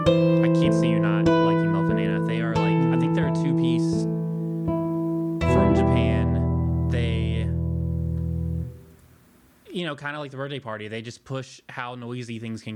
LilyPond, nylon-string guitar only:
\new Staff \with { instrumentName = "Nylon-string guitar" } { \time 4/4 \key e \minor \tempo 4 = 43 e8 a8 e'8 a8 e8 e'8 a8 e'8 | <e, b, g b e' g'>1 | }